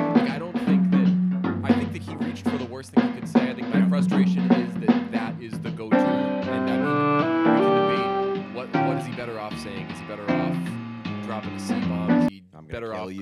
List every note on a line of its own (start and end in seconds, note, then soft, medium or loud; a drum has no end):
0.00 0.14 F2 medium
0.00 0.13 E3 medium
0.00 0.14 A3 medium
0.00 0.14 D4 medium
0.15 snare medium
0.28 kick medium
0.28 hi-hat pedal medium
0.54 snare medium
0.67 high tom loud
0.92 high tom loud
1.05 kick medium
1.05 hi-hat pedal medium
1.31 high tom soft
1.44 floor tom loud
1.69 snare loud
1.81 kick medium
1.81 hi-hat pedal medium
2.08 floor tom medium
2.20 snare soft
2.46 snare medium
2.58 hi-hat pedal medium
2.97 snare loud
3.22 kick medium
3.35 snare loud
3.35 hi-hat pedal medium
3.61 snare soft
3.74 high tom loud
3.99 kick medium
4.11 hi-hat pedal medium
4.11 high tom loud
4.37 snare soft
4.50 snare loud
4.76 kick medium
4.88 snare loud
4.88 hi-hat pedal medium
5.14 snare medium
5.27 kick medium
5.53 kick medium
5.65 kick medium
5.65 hi-hat pedal medium
5.91 6.40 G3 medium
5.91 6.40 C4 medium
5.91 6.41 D4 medium
5.91 snare soft
6.04 6.28 A2 medium
6.04 kick medium
6.04 crash medium
6.29 muted upright bass stroke soft
6.42 6.80 G2 medium
6.42 6.82 C3 medium
6.42 kick soft
6.42 hi-hat pedal medium
6.42 ride medium
6.46 6.86 C4 medium
6.67 ride medium
6.81 7.18 B1 medium
6.81 7.23 D3 medium
6.81 7.23 D4 medium
6.81 kick soft
7.19 7.44 G1 medium
7.19 7.60 E3 medium
7.19 7.61 E4 medium
7.19 kick soft
7.19 hi-hat pedal medium
7.19 ride medium
7.45 7.94 E3 medium
7.45 7.94 A#3 medium
7.45 7.94 D4 medium
7.45 7.95 G4 medium
7.45 muted upright bass stroke soft
7.45 ride soft
7.57 7.95 E1 medium
7.57 8.35 G3 medium
7.57 8.36 G4 medium
7.57 kick soft
7.57 ride medium
7.96 8.34 F1 medium
7.96 kick soft
7.96 hi-hat pedal soft
7.96 ride medium
8.22 ride soft
8.35 8.73 G1 medium
8.35 kick soft
8.35 ride soft
8.73 9.11 A#1 medium
8.73 8.97 D#3 soft
8.73 8.97 C#4 medium
8.73 8.97 F4 soft
8.73 8.97 G4 medium
8.73 kick soft
8.73 hi-hat pedal medium
8.73 ride medium
8.99 ride soft
9.12 9.50 D2 medium
9.12 kick soft
9.12 ride medium
9.51 9.88 D#2 medium
9.51 kick soft
9.51 hi-hat pedal soft
9.51 ride medium
9.77 kick medium
9.77 ride soft
9.89 10.27 E2 medium
9.89 kick soft
9.89 ride medium
10.27 10.65 F2 medium
10.27 10.51 D3 soft
10.27 10.51 F3 soft
10.27 10.51 C4 medium
10.27 10.51 E4 medium
10.27 kick soft
10.27 hi-hat pedal medium
10.27 ride medium
10.54 ride soft
10.66 11.04 A#2 medium
10.66 kick soft
10.66 ride medium
11.05 11.43 G#2 medium
11.05 kick soft
11.05 hi-hat pedal soft
11.05 ride medium
11.31 ride soft
11.43 11.81 G2 medium
11.43 kick soft
11.43 ride medium
11.69 snare soft
11.69 ride soft
11.82 12.20 F2 medium
11.82 kick soft
11.82 hi-hat pedal medium
11.82 ride medium
12.08 12.28 E3 medium
12.08 12.28 B3 medium
12.08 12.28 D4 medium
12.08 snare soft
12.21 12.28 C2 medium
12.21 kick soft
12.21 ride medium